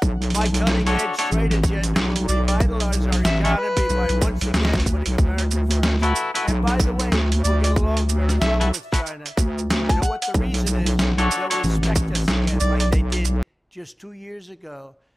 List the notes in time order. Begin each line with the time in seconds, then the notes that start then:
0.02 B1, kick, shaker
0.22 closed hi-hat, shaker
0.24 closed hi-hat
0.30 closed hi-hat
0.35 closed hi-hat, shaker
0.41 closed hi-hat
0.46 closed hi-hat
0.54 closed hi-hat, shaker
0.67 snare, shaker
0.87 D4 F#4 A4 C#5, closed hi-hat, shaker
0.99 shaker
1.19 D4 F#4 A4 C#5, closed hi-hat, shaker
1.31 A1, shaker
1.51 snare, closed hi-hat, shaker
1.64 kick, shaker
1.84 closed hi-hat, shaker
1.96 B1, snare, shaker
2.16 closed hi-hat, shaker
2.28 B1 D5, shaker
2.48 D5, closed hi-hat, shaker
2.60 kick, shaker
2.80 closed hi-hat, shaker
2.93 shaker
3.12 snare, closed hi-hat, shaker
3.25 A1 E5, snare, shaker
3.44 D4 F#4 A4 C#5 E5, closed hi-hat, shaker
3.58 B4
3.77 kick, closed hi-hat, shaker
3.89 B1, shaker
4.09 B1, closed hi-hat, shaker
4.22 kick, shaker
4.41 B1, closed hi-hat, shaker
4.54 D2, snare, shaker
4.65 snare
4.74 kick, snare, shaker
4.80 closed hi-hat
4.86 kick, shaker
5.06 B1, closed hi-hat, shaker
5.18 D2, kick, shaker
5.38 closed hi-hat, shaker
5.51 shaker
5.71 closed hi-hat, shaker
5.83 snare, shaker
6.02 E4 F#4 A4 B4, closed hi-hat, shaker
6.16 shaker
6.34 E4 F#4 A4 B4, closed hi-hat, shaker
6.48 B1, shaker
6.67 snare, closed hi-hat, shaker
6.80 kick, shaker
6.99 closed hi-hat, shaker
7.12 D2, snare, shaker
7.32 closed hi-hat, shaker
7.44 D2 D5, shaker
7.64 D5, closed hi-hat, shaker
7.76 kick, shaker
7.97 closed hi-hat, shaker
8.09 shaker
8.29 snare, shaker
8.41 B1 E5, snare, shaker
8.60 E4 F#4 A4 B4 E5, closed hi-hat, shaker
8.74 shaker
8.92 E4 F#4 A4 B4, kick, closed hi-hat, shaker
9.06 shaker
9.26 closed hi-hat, shaker
9.37 D2, kick, shaker
9.58 shaker
9.70 snare, closed hi-hat, shaker
9.89 A5, kick, closed hi-hat, shaker
10.02 F#5, kick, shaker
10.22 F#5, closed hi-hat, shaker
10.34 B1, kick, shaker
10.54 closed hi-hat, shaker
10.67 shaker
10.86 closed hi-hat, shaker
10.99 snare, shaker
11.18 D4 F#4 A4 C#5, closed hi-hat, shaker
11.31 shaker
11.50 D4 F#4 A4 C#5, closed hi-hat, shaker
11.64 A1, shaker
11.83 snare, closed hi-hat, shaker
11.96 kick, shaker
12.15 closed hi-hat, shaker
12.28 B1, snare, shaker
12.47 closed hi-hat, shaker
12.60 B1 D5, shaker
12.80 D5, closed hi-hat, shaker
12.92 kick, shaker
13.12 closed hi-hat, shaker
13.25 shaker